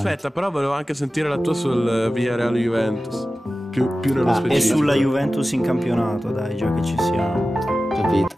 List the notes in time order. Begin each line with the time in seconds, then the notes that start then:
1.34 F3 A4
1.69 A3 C4 F4
2.05 C3
2.40 A3 C4 F4
2.76 C3 E4
3.12 A#3 C4 E4
3.46 G2
3.81 F#2 F#3
4.17 F3 A4
4.53 A3 C4 F4
4.87 C3
5.23 A3 C4 F4
5.58 F3 A4
5.94 A3 C4 F4
6.28 C3
6.61 E2 E3
6.98 F2 F3 A4 A5
7.19 F4 F5
7.34 C2 C3
7.56 A4 A5
7.68 A3 C4 F4 C5 C6
7.91 G4 G5
8.04 F2 F3 A4 A5
8.24 C6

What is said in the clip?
aspetta, però volevo anche sentire la tua sul eh, Villarreal Juventus. Più, più nello Ah, e e specifico. sulla Juventus in campionato dai già che ci siamo Capito?